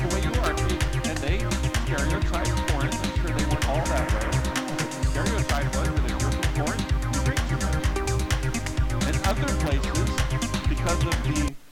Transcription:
Already playing: C4 D#4 F4 C5 G5
0.10 C2 G3, snare, open hi-hat, ride
0.23 D#3, closed hi-hat
0.34 C2, kick, clap, ride
0.46 C2 G4, closed hi-hat, ride
0.57 C2 A#2 G4, open hi-hat, ride
0.70 snare, closed hi-hat
0.81 C3, kick, snare, clap, ride
0.93 C3, closed hi-hat, ride
1.04 G1 A#3, open hi-hat, ride
1.16 finger snap, snare, open hi-hat
1.27 C3, kick, ride
1.40 A#2, closed hi-hat
1.51 C2 G3, snare, open hi-hat, ride
1.55 A#5
1.63 C3, open hi-hat
1.75 A#3, finger snap, kick, snare, clap, ride
1.87 C3, closed hi-hat, ride
1.98 C2 G3, open hi-hat, ride
2.10 D#3, closed hi-hat
2.22 C2, kick, ride
2.34 C2, snare, closed hi-hat
2.45 C2 A#2, snare, open hi-hat, ride
2.57 snare, closed hi-hat
2.68 C3, kick, snare, clap, ride
2.81 C3, closed hi-hat
2.92 G1 A#3, open hi-hat, ride
3.04 snare, closed hi-hat, ride
3.15 C3, kick, ride, noise sweep
3.27 A#2, closed hi-hat
3.39 C2 G3, snare, open hi-hat, ride
3.51 C3, closed hi-hat, ride
3.62 A#3, finger snap, kick, snare, clap, ride
3.74 C3, snare, closed hi-hat
3.85 C2 G3, snare, open hi-hat, ride
3.98 D#3, closed hi-hat
4.09 C2, kick, snare, clap, ride
4.21 C2, closed hi-hat, ride
4.32 C2 C3, snare, open hi-hat, ride
4.45 snare, closed hi-hat, ride
4.55 C4, clap, ride
4.68 C3, snare, closed hi-hat, ride
4.79 D#3, clap, open hi-hat
4.91 open hi-hat, ride
5.03 C3 G4, kick, crash, ride
5.15 A#2, closed hi-hat
5.26 C2 G3, snare, open hi-hat, ride
5.30 G5
5.38 C3, open hi-hat
5.49 A#3, finger snap, kick, snare, clap, ride
5.61 C3, closed hi-hat, ride
5.73 C2 G3, open hi-hat, ride
5.85 D#3, closed hi-hat
5.96 C2, kick, ride
6.08 C2, snare, closed hi-hat
6.20 C2 A#2, open hi-hat, ride
6.32 snare, closed hi-hat
6.43 C3, kick, snare, clap, ride
6.55 C3, closed hi-hat
6.67 G1 A#3, open hi-hat, ride
6.79 snare, closed hi-hat, ride
6.89 C3, kick, ride
7.02 A#2, closed hi-hat
7.13 C2 G3, open hi-hat, ride
7.26 C3, closed hi-hat, ride
7.36 A#3, finger snap, kick, snare, clap, ride
7.49 C3, snare, closed hi-hat
7.60 C2 G3, snare, open hi-hat, ride
7.73 D#3, closed hi-hat
7.84 C2, kick, clap, ride
7.96 C2 G4, closed hi-hat, ride
8.07 C2 A#2 G4, open hi-hat, ride
8.19 snare, closed hi-hat
8.30 C3, kick, snare, clap, ride
8.43 C3, closed hi-hat, ride
8.54 G1 A#3, open hi-hat, ride
8.66 finger snap, snare, open hi-hat
8.77 C3, kick, ride
8.90 A#2, closed hi-hat
9.01 C2 G3, snare, open hi-hat, ride
9.05 C6
9.13 C3, open hi-hat
9.24 A#3, finger snap, kick, snare, clap, ride
9.36 C3, closed hi-hat, ride
9.48 C2 G3, open hi-hat, ride
9.60 D#3, closed hi-hat
9.71 C2, kick, ride
9.84 C2, snare, closed hi-hat
9.95 C2 A#2, open hi-hat, ride
10.07 snare, closed hi-hat
10.18 C3, kick, snare, clap, ride
10.30 C3, closed hi-hat
10.42 G1 A#3, open hi-hat, ride
10.54 snare, closed hi-hat, ride
10.64 C3, kick, ride
10.77 A#2, closed hi-hat
10.89 C2 G3, open hi-hat, ride
11.00 C3, closed hi-hat, ride
11.12 A#3, finger snap, kick, snare, clap, ride
11.24 C3, snare, closed hi-hat
11.35 C2 G3, snare, open hi-hat, ride

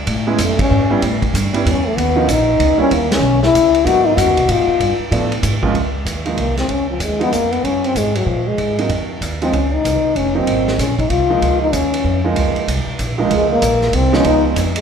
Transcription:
0.07 A2, kick, ride
0.27 G#3 B3 C#4 E4
0.38 F#2 A3, kick, hi-hat pedal, ride
0.59 C#4, kick, ride
0.70 G#2
0.90 G3 B3 C#4 E4
1.02 A2, kick, ride
1.22 kick, ride
1.34 G2, kick, hi-hat pedal, ride
1.53 G3 B3 C#4 E4, ride
1.66 E2 C#4, kick, ride
1.87 A3
1.97 D#2 B3, kick, ride
2.16 F3 A#3 C#4 D#4
2.28 A#1 D#4, kick, hi-hat pedal, ride
2.59 C#2, kick, ride
2.78 G3 A#3 C#4 E4, muted upright bass stroke
2.91 D#2 A#3, kick, ride
3.12 C#4, snare, ride
3.20 B1
3.43 E4, snare
3.54 C#2, kick, hi-hat pedal, ride
3.75 ride
3.84 G#2 F#3 A#3 B3 D#4 F#4, kick, ride
4.07 D#4
4.17 F#2 F#4, kick, hi-hat pedal, ride
4.26 D#2
4.36 B1, ride
4.48 G#2 F4, kick, ride
4.67 muted upright bass stroke
4.79 G2, kick, ride
4.99 muted upright bass stroke
5.10 A2 F3 A3 B3 D4, kick, ride
5.32 ride
5.43 G#2, kick, hi-hat pedal, ride
5.63 C#2 F3 G#3 A#3 C#4, kick
5.74 C#2, kick, ride
6.05 D#2, kick, hi-hat pedal, ride
6.25 F3 G#3 A#3 D#4, ride
6.37 C2 A#3, kick, ride
6.57 C4, snare, ride
6.69 C#2 C#4, kick, ride
6.90 F3
6.99 D#2 G#3, kick, hi-hat pedal, ride
7.19 F3 G#3 B3 D#4, ride
7.32 F2 A#3, kick, hi-hat pedal, ride
7.53 B3, ride
7.64 F#2 C#4, kick, ride
7.84 C4, ride
7.95 G#2 G#3, kick, hi-hat pedal, ride
8.15 F#3, ride
8.26 A#2 F3, kick
8.47 G#3
8.58 G#2, kick, ride
8.78 F#3 A#3 C4 D#4, ride
8.89 F2, kick, ride
9.21 D#2, kick, hi-hat pedal, ride
9.42 F3 G#3 C4 D#4, ride
9.53 C#2 C#4, kick, ride
9.74 D#4
9.84 C2, kick, hi-hat pedal, ride
10.15 F1 C#4, kick, ride
10.34 F#3 A#3 C4 D#4
10.47 G#1, kick, ride
10.68 snare
10.78 A#1 C#4, kick, snare, hi-hat pedal, ride
10.98 D#4, kick, ride
11.10 C2 F4, kick, ride
11.29 F3 G#3 A#3 D#4
11.42 C#2, kick, ride
11.62 D#4
11.73 D#2 C#4, kick, hi-hat pedal, ride
11.94 ride
12.04 F2, kick
12.24 F3 G#3 A#3 D#4
12.36 C#2, kick, ride
12.55 muted upright bass stroke, ride
12.67 C2, kick, hi-hat pedal, ride
12.86 muted upright bass stroke
12.99 A#1, kick, hi-hat pedal, ride
13.18 C#2 F3 G#3 A#3 D#4
13.30 C#2 G#3, kick, ride
13.52 A#3
13.62 A#1, kick, hi-hat pedal, ride
13.81 snare
13.93 C2 C4, kick, ride
14.12 F3 G#3 B3 C#4 D#4, snare
14.24 C#2 D#4, kick, ride
14.56 F2, kick, hi-hat pedal, ride
14.76 G#3, ride

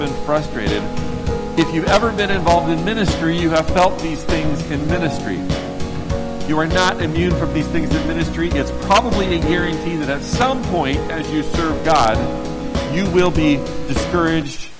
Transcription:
Already playing: G#1 G#2 D#3 G#3 B3 D#4 A#4
0.06 ride, tambourine
0.36 G#1, ride, tambourine
0.51 G#3 B3 D#4 A#4
0.66 G#1 G#3 B3 A#4, kick, snare, ride, tambourine
0.96 G#1 G#3 B3 D#4 A#4, floor tom, ride
1.12 floor tom
1.26 G#1 G#3 B3 A#4, kick, ride
1.56 G#1 G#3 B3 D#4 A#4 B5, ride, tambourine
1.86 G#1 G#3 B3 D#4 A#4 A#5, kick, snare, ride, tambourine
2.03 G#5, floor tom
2.17 G#1 F#5, ride, tambourine
2.32 G#3 B3 D#4 A#4, floor tom
2.47 G#1 G#2 C#3 E3 B3 C#4 E4 G#4 C#5, kick, ride, tambourine
2.78 G#1, ride, tambourine
2.92 E3 B3 C#4 G#4
3.08 G#1 B3 E4 C#5, kick, snare, ride, tambourine
3.37 G#1 E3 B3 C#4 G#4, floor tom, ride, tambourine
3.68 G#1 B3 E4 C#5, kick, ride, tambourine
3.98 G#1 E3 B3 C#4 G#4, ride, tambourine
4.28 G#1 E3 B3 C#4 E4 G#4 C#5, kick, snare, ride, tambourine
4.44 floor tom
4.59 G#1, ride, tambourine
4.74 E3 B3 C#4 G#4, floor tom
4.89 F#1 F#2 C#3 F#3 A#3 C#4 F#4 C#5, kick, ride, tambourine
5.19 F#1, ride, tambourine
5.34 F#3 A#3 C#4 F#4
5.49 F#1 A#3 F#4 C#5, kick, snare, ride, tambourine
5.79 F#1 F#3 A#3 C#4 F#4, floor tom, ride
5.95 floor tom
6.10 F#1 A#3 F#4 C#5, kick, ride, tambourine
6.40 F#1 F#3 A#3 C#4 F#4, ride, tambourine
6.70 F#1 F#3 A#3 C#4 F#4 C#5, kick, snare, tambourine
7.00 F#1, mid tom, tambourine
7.15 F#3 A#3 C#4 F#4, floor tom
7.30 B1 B2 D#3 F#3 B3 C#4 D#4 F#4 C#5, kick, ride, tambourine
7.60 B1, ride, tambourine
7.76 F#3 B3 C#4 F#4
7.91 B1 B3 D#4 C#5, kick, snare, ride, tambourine
8.21 B1 F#3 B3 C#4 F#4, floor tom, ride, tambourine
8.51 B1 B3 D#4 C#5, kick, ride, tambourine
8.81 B1 F#3 B3 C#4 F#4, ride, tambourine
9.11 B1 F#3 B3 C#4 D#4 F#4 C#5, kick, snare, ride, tambourine
9.27 floor tom
9.42 G#1 G#2 D#3 G#3 B3 D#4 A#4, kick, tambourine, crash
9.57 floor tom
9.72 ride, tambourine
10.02 G#1, ride, tambourine
10.17 G#3 B3 D#4 A#4
10.33 G#1 G#3 B3 A#4, kick, snare, ride, tambourine
10.62 G#1 G#3 B3 D#4 A#4, floor tom, ride, tambourine
10.93 G#1 G#3 B3 A#4, kick, ride, tambourine
11.23 G#1 G#3 B3 D#4 A#4, ride, tambourine
11.54 G#1 G#3 B3 D#4 F#4 A#4 B4, kick, snare, ride, tambourine
11.70 G#4 C#5, floor tom
11.84 G#1 A#4 D#5, ride, tambourine
11.99 G#3 B3 D#4 A#4 D#5 G#5, floor tom
12.14 G#1 G#2 C#3 E3 G#3 B3 C#4 E4 B4 C#5, kick, ride, tambourine
12.44 G#1, ride, tambourine
12.59 E3 B3 C#4 B4
12.75 G#1 B3 E4 C#5, kick, snare, ride, tambourine
13.04 G#1 E3 B3 C#4 B4, floor tom, ride, tambourine
13.35 G#1 B3 E4 C5, kick, ride, tambourine
13.42 C#5
13.65 G#1 E3 B3 C#4 B4, ride, tambourine
13.95 G#1 E3 B3 C#4 E4 B4 C#5, kick, snare, ride, tambourine
14.12 floor tom
14.26 G#1, ride, tambourine

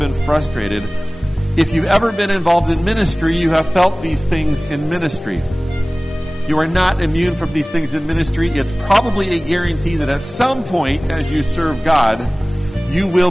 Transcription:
Already playing: F3 C4 D#5
0.00 F1 D#4 G4 A#4
0.19 F5
0.34 D#5
1.22 G1
1.35 G1 G2 G3 D4 F4 A#4
1.69 A#1 D5
2.04 D5
2.60 G1
2.72 G#1 G#2 G#3 C4 F4 A#4
2.94 F5
3.10 D#5
3.44 G4 C5
3.78 G#4 D5
3.99 G4 C5
4.12 G1 G2 D3 G3 F4 A#4
4.46 D5 D#5
4.68 F4 A#4
4.82 G4 C5 F5
5.02 G4 D5
5.17 G5
5.36 E1 A#4 D#5
5.49 F1 F3 C4 D#4 G4 A#4
5.69 F5
5.85 D#5
6.74 G1
6.87 G1 G2 G3 D4 F4 A#4
7.23 A#1 D5
7.58 D5
8.12 G1
8.24 G#1 G#2 G#3 C4 F4 A#4
8.48 F5
8.61 D#5
8.96 G4 C5
9.30 G#4 D5
9.50 G4 C5
9.64 G1 G2 D3 G3 F4 A#4
9.99 D5 D#5
10.19 F4 A#4
10.33 G4 C5 F5
10.53 G4 D5
10.68 G5
10.88 E1 A#4 D#5
11.00 F1 F3 C4 D#4 G4 A#4
11.22 F5
11.38 D#5
12.26 G1
12.38 G1 G2 G3 D4 F4 A#4
12.73 A#1 D5
13.07 D5

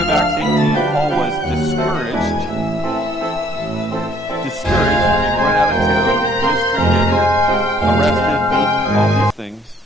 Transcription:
Already playing: F3 F5 F6
0.09 F3 A3 D4 F4 A4 D5
0.41 D2 B3 B5 B6
0.58 A3 A5 A6
0.74 F3 G3 D4 F4 B4 F5 G5 G6
0.92 F3 F5 F6
1.09 F3 G3 D4 F4 B4 F5 G5 G6
1.43 D#2 F#3 F#5 F#6
1.76 D#3 A3 C4 F#4 A4 C5 D#5
1.95 D#3 D#5 D#6
2.12 E1 E2 E3 G#3 B3 D4 E4 B4 D5 G#5 G#6
2.45 A1 A2 E3 E5 E6
2.83 E3 C4 E4 A4 B4
3.03 A4
3.20 E3 C4 E4 A4 C5
3.40 B4
3.56 A1 A2 A4
3.73 B4
3.91 E3 C4 E4 A4 C5
4.10 E5
4.29 E3 C4 E4 A4 D5 E5
4.48 C5
4.64 F1 F2 G#3 C5 F5 G#6, concert bass drum, crash
5.00 C3 G#3 C4 G#4 C5
5.18 A#5
5.36 C3 G#3 C4 G#4 C5 G#5 G#6
5.71 E1 E2 A#3 C5 G5 G6
6.05 C3 A#3 C4 G4 A#4 C5
6.24 A#5
6.41 C3 A#3 C4 G4 A#4 C5 C6 G6
6.76 F1 F2 G#3 C5 A#5 F6
7.11 C3 G#3 C4 F4 G#4 C5 G#5 F6
7.46 C3 G#3 C4 F4 G#4 C5 G5
7.81 F1 F2 G#3 C5 F5 F6
8.16 C3 G#3 C4 F4 G#4 C5
8.51 C3 G#3 C4 F4 G#4 C5 G5
8.85 G#1 G#2 G#3 C5 G#5 D#6
9.18 D#3 G#3 C4 D#4 C5

